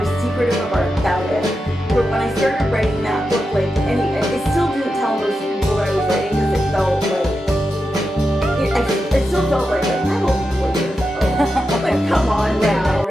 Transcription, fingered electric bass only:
\new Staff \with { instrumentName = "Fingered electric bass" } { \clef bass \time 4/4 \key g \major \tempo 4 = 129 fis,,4. fis,,2 fis,,8 | g,,4. g,,2 g,,8 | g,,4. g,,8 r2 | g,,4. d,8 g,,8 g,,8 r4 |
g,,4. d,8 g,,8 b,,8 r8 c,8~ | c,4. g,8 c,8 c,8 r4 | c,4. g,8 c,8 c,8 a,,8 g,,8 | }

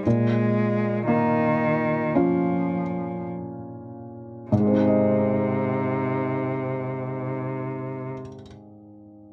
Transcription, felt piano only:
\new Staff \with { instrumentName = "Felt piano" } { \time 4/4 \key aes \major \tempo 4 = 50 bes,4 bes4 <des' f'>2 | <aes, aes c' ees' aes' ees''>1 | }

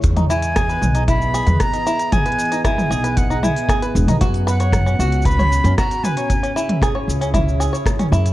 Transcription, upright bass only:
\new Staff \with { instrumentName = "Upright bass" } { \clef bass \time 4/4 \key e \lydian \tempo 4 = 115 e,4. b,,4~ b,,16 e,16 r4 | r4. b,,4~ b,,16 r8. e,,16 b,,16 | fis,4. cis,4~ cis,16 fis,16 r4 | r4. cis,4~ cis,16 r8. fis,16 r16 | }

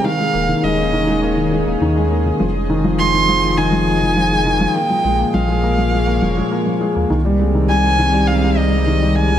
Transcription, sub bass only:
\new Staff \with { instrumentName = "Sub bass" } { \clef bass \time 4/4 \key f \minor \tempo 4 = 102 r8 ees,,16 r16 ees,,4.~ ees,,16 ees,,16 ees,8. r16 | f,,2.~ f,,8. r16 | r8 bes,,16 r16 bes,,4. f,,16 r4 ees,16 | c,2.~ c,8. r16 | }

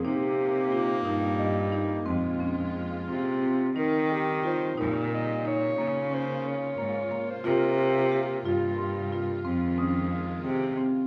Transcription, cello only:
\new Staff \with { instrumentName = "Cello" } { \clef bass \time 11/8 \key f \minor \tempo 4 = 90 c4. g,4. f,4. c4 | ees4. bes,4. des4. aes,8 r8 | c4. g,4. f,4. c8 r8 | }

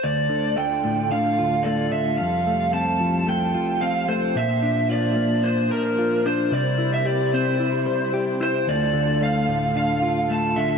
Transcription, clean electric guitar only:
\new Staff \with { instrumentName = "Clean electric guitar" } { \time 4/4 \key d \minor \tempo 4 = 111 d,8 d8 a8 a,8 d8 f'8 a8 d8 | f,8 a8 c'8 f8 a8 f'8 c'8 a8 | bes,8 d'8 f'8 bes8 d'8 bes'8 f'8 d'8 | c8 e'8 g'8 c'8 e'8 c''8 g'8 e'8 |
d,8 d8 a8 a,8 d8 f'8 a8 d8 | }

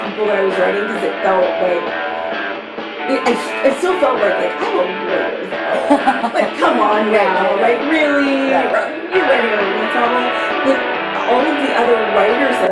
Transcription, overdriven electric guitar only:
\new Staff \with { instrumentName = "Overdriven electric guitar" } { \clef bass \time 4/4 \key e \minor \tempo 4 = 132 e,8 d8 e,8 g,4 e,4 d8 | e,4 g,8 e,8 r8 d4 a,8 | e,8 d8 e,8 d4 d8 e,8 e,8 | e,4 g,8 e,8 r8 d4 a,8 |
e,8 d8 e,8 g,4 e,8 r4 | <b, fis b d' fis'>8 <b, fis b d' fis'>8 <b, fis b d' fis'>8 <b, fis b d' fis'>8 <b, fis b d' fis'>8 <b, fis b d' fis'>8 <b, fis b d' fis'>8 <b, fis b d' fis'>8 | <g, d g b d' g'>8 <g, d g b d' g'>8 <g, d g b d' g'>8 <g, d g b d' g'>8 <fis a d' fis'>8 <fis a d' fis'>8 <fis a d' fis'>8 <fis a d' fis'>8 | }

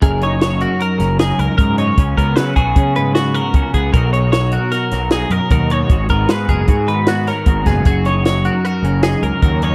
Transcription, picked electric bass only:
\new Staff \with { instrumentName = "Picked electric bass" } { \clef bass \time 5/4 \key fis \major \tempo 4 = 153 fis,,2 r8 fis,,4 cis,16 r16 gis,4 | cis,8 cis,8 cis8 b,,8 cis2 cis,16 r16 cis,8 | b,,2 r8 b,,4 fis,16 r16 dis,4 | gis,,8 gis,,8 gis,8 fis,,8 gis,2 gis,,8 fis,,8 |
fis,,2 r8 fis,,4 cis,16 r16 dis,4 | }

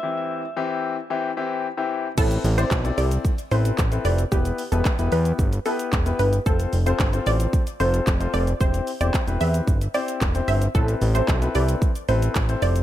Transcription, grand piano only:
\new Staff \with { instrumentName = "Grand piano" } { \time 4/4 \key a \minor \tempo 4 = 112 <e c' e' g'>8. r16 <e c' e' g'>8. r16 <e c' e' g'>16 r16 <e c' e' g'>8 r16 <e c' e' g'>8 r16 | <c' e' a' b'>8 r16 <c' e' a' d''>16 r16 <c' e' a' d''>4 r16 <c' e' a' b'>8 r16 <c' e' a' b'>8 r16 | <b e' g' b'>8 r16 <b e' g' b'>16 r16 <b e' g' b'>4 r16 <b e' g' b'>8 r16 <b e' g' b'>8 r16 | <c' f' a' c''>8 r16 <c' f' a' c''>16 r16 <c' f' a' c''>4 r16 <c' f' a' c''>8 r16 <c' f' a' c''>8 r16 |
<c' e' g' c''>8 r16 <c' e' g' c''>16 r16 <c' e' g' b'>4 r16 <c' e' g' c''>8 r16 <c' e' g' c''>8 r16 | <c' e' a' b'>8 r16 <c' e' a' c''>16 r16 <c' e' a' b'>4 r16 <c' e' a' b'>8 r16 <c' e' a' c''>8 r16 | }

